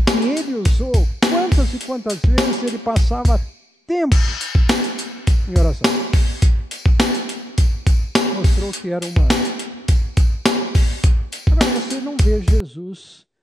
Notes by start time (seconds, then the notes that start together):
0.07 snare, closed hi-hat, tambourine
0.22 closed hi-hat
0.36 closed hi-hat, tambourine
0.65 kick, closed hi-hat, tambourine
0.94 kick, closed hi-hat, tambourine
1.22 snare, closed hi-hat, tambourine
1.52 kick, open hi-hat, tambourine
1.81 closed hi-hat, tambourine
2.09 closed hi-hat, tambourine
2.24 kick
2.38 snare, closed hi-hat, tambourine
2.53 closed hi-hat
2.67 closed hi-hat, tambourine
2.96 kick, closed hi-hat, tambourine
3.25 kick, closed hi-hat, tambourine
4.12 kick, closed hi-hat, crash, tambourine
4.40 closed hi-hat, tambourine
4.55 kick
4.69 snare, closed hi-hat, tambourine
4.84 closed hi-hat
4.98 closed hi-hat, tambourine
5.27 kick, closed hi-hat, tambourine
5.56 kick, closed hi-hat, tambourine
5.84 snare, closed hi-hat, tambourine
6.13 kick, open hi-hat, tambourine
6.42 kick, closed hi-hat
6.71 closed hi-hat, tambourine
6.86 kick
7.00 snare, closed hi-hat, tambourine
7.15 closed hi-hat
7.29 closed hi-hat, tambourine
7.58 kick, closed hi-hat, tambourine
7.87 kick, closed hi-hat, tambourine
8.15 snare, closed hi-hat, tambourine
8.44 kick, open hi-hat, tambourine
8.73 closed hi-hat
9.02 closed hi-hat, tambourine
9.16 kick
9.30 snare, closed hi-hat, tambourine
9.45 closed hi-hat
9.59 closed hi-hat
9.88 kick, closed hi-hat, tambourine
10.17 kick, closed hi-hat, tambourine
10.45 snare, closed hi-hat, tambourine
10.75 kick, open hi-hat, tambourine
11.04 kick, closed hi-hat
11.32 closed hi-hat, tambourine
11.47 kick
11.61 snare, closed hi-hat, tambourine
11.76 closed hi-hat
11.90 closed hi-hat, tambourine
12.19 kick, closed hi-hat, tambourine
12.48 kick, closed hi-hat, tambourine